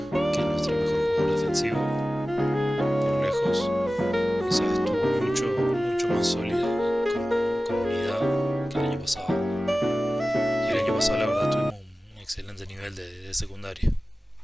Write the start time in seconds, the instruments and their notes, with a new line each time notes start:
0.11 grand piano D#2 G3 A#3 D4 F4, alto saxophone D5
0.37 grand piano D#2 G3 A#3 D4 F4
0.68 alto saxophone A#4
1.17 grand piano D#2 G3 A#3 D4 G4
1.48 alto saxophone F4
1.71 grand piano C#3 G#3 B3 D#4 F4, alto saxophone D#4
2.27 alto saxophone F4
2.38 grand piano C#3 G#3 B3 D#4 G#4
2.55 alto saxophone G#4
2.78 grand piano C#3 G#3 B3 D#4 F4 G#5, alto saxophone C#5
3.06 grand piano D#5
3.33 alto saxophone A#4
3.45 grand piano F#2 G#3 A#3 C#4 F4
3.61 alto saxophone C#5
3.87 alto saxophone B4
3.98 grand piano F#2 G#3 A#3 C#4 F4
4.13 alto saxophone A#4
4.41 alto saxophone F#4
4.51 grand piano F#2 G#3 A#3 C#4 D#4
4.86 alto saxophone C5
4.94 alto saxophone A#4
5.03 grand piano C3 A#3 D4 D#4 G4
5.21 alto saxophone G4
5.57 grand piano C3 A#3 D4 D#4 G4
5.73 alto saxophone F4
6.09 grand piano F2 A3 C4 D#4 G4
6.52 alto saxophone F4
6.63 grand piano A#3 C#4 F4 G#4
6.79 alto saxophone A#4
7.06 alto saxophone G#4
7.15 grand piano A#3 C#4 F4 G#4
7.31 alto saxophone A#4
7.69 grand piano A#3 C#4 F4 A#4, alto saxophone B4
7.85 alto saxophone G#4
8.10 alto saxophone C#5
8.20 grand piano C#3 B3 D#4 E4 G4
8.75 grand piano C#3 B3 D#4 E4 A4
9.15 grand piano F#5
9.28 grand piano F#2 A#3 C#4 E4 G4
9.41 grand piano C#5
9.68 alto saxophone D5
9.81 grand piano B2 A3 B3 D4 E4 F#4
10.20 alto saxophone E5
10.34 grand piano B2 A3 C#4 D4 E4 A4
10.73 alto saxophone C#5
10.87 grand piano B2 A3 C#4 D4 E4 A4
10.99 alto saxophone E5
11.27 alto saxophone D#5
11.40 grand piano C#3 G#3 B3 D#4 F4